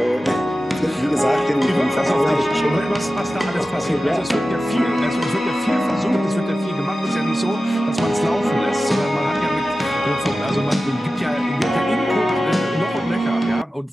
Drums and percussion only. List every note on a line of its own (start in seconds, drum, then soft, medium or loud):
0.26 kick medium
0.71 kick loud
0.71 floor tom loud
1.38 floor tom medium
1.62 cross-stick medium
2.28 floor tom medium
2.51 floor tom medium
2.95 kick medium
3.18 floor tom medium
3.41 cross-stick loud
3.85 floor tom medium
4.30 kick loud
4.30 floor tom loud
4.98 floor tom medium
5.22 cross-stick loud
5.90 floor tom medium
7.98 kick loud
7.98 floor tom loud
7.98 crash medium
8.90 snare loud
8.90 tambourine medium
9.35 floor tom medium
9.80 kick medium
9.80 floor tom medium
10.26 kick medium
10.49 floor tom medium
10.71 snare loud
10.71 tambourine medium
11.17 floor tom soft
11.62 kick loud
11.62 floor tom loud
12.29 floor tom medium
12.53 snare loud
12.53 tambourine medium
12.97 floor tom medium
13.42 floor tom medium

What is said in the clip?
Äh, wie gesagt, den, wie wirkt das auf dich, was, was da alles passiert? Also es wirkt ja viel. Also es wird ja viel versucht, es wird ja viel gemacht. Es ist ja nicht so, dass man es laufen lässt, sondern man hat ja mit äh, von, also man gibt ja gibt ja Input äh, noch und nöcher, ja, und